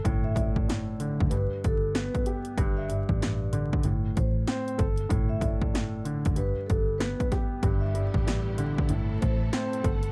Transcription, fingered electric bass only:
X:1
M:4/4
L:1/16
Q:"Swing 16ths" 1/4=95
K:Em
V:1 name="Fingered electric bass" clef=bass
G,,,6- G,,, F,,, G,,, z G,,,3 z3 | G,,,3 A,,,4- A,,, G,,,2 A,,,2 z2 G,,,2 | G,,,6- G,,, F,,, G,,, z G,,,3 z3 | G,,,3 A,,,4- A,,, G,,,2 A,,,2 z2 G,,,2 |]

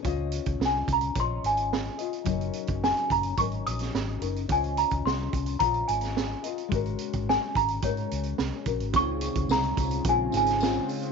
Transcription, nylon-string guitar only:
X:1
M:4/4
L:1/8
Q:1/4=108
K:Db
V:1 name="Nylon-string guitar"
[DFce]4 [DFce]3 [Fce] | [G,DEB]4 [G,DEB]3 [DEB] | [DFce]4 [DFce]3 [Fce] | [A,DGB]4 [A,DGB]3 [DGB] |
[D,CFA]4 [D,CFA]2 [D,CFA]2 |]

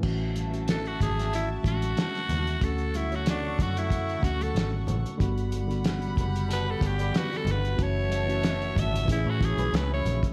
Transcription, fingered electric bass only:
X:1
M:4/4
L:1/16
Q:"Swing 16ths" 1/4=93
K:A
V:1 name="Fingered electric bass" clef=bass
A,,,6 G,,,4 A,,,2 z2 ^D,,2 | D,,6 F,,4 D,,2 G,,,2 A,,, z | =G,,,6 F,,,4 G,,,2 z2 G,,,2 | F,,,6 G,,,2 A,,, A,, A,,, B,,, C,,2 _B,,, z |]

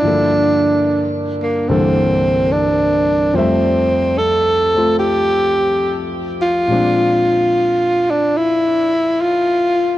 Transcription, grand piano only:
X:1
M:4/4
L:1/8
Q:"Swing" 1/4=72
K:F
V:1 name="Grand piano" clef=bass
[G,,D,F,B,A]4 [C,,G,,D,E,B,A]4 | [F,,F,G,A,e]3 [A,CF]4- [A,CF] | [B,,F,_A,CD]8 |]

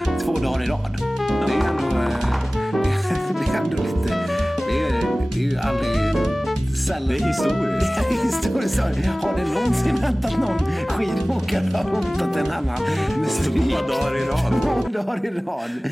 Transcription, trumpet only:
X:1
M:4/4
L:1/8
Q:"Swing" 1/4=194
K:Cmix
V:1 name="Trumpet"
_G z4 z B _A- | _A G2 F F z3 | A G2 _G2 E E z | z2 e d2 c2 B |
=B z3 _d =d e _d | d A z4 f _e | e3 c B E z2 | [K:C] z2 E E G B G2 |
z2 E E G c G2 | z4 G F G2 | z2 _B G A2 z2 | c B c2 z A G E |]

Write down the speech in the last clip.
två dagar i rad. Det är ju ändå, eh, det, det är ändå lite, det är, det är ju aldrig sällan. Det är historiskt. Det är historiskt. Har det någonsin hänt att någon skidåkare har hotat en annan med stryk? Två dagar i rad. Två dagar i rad.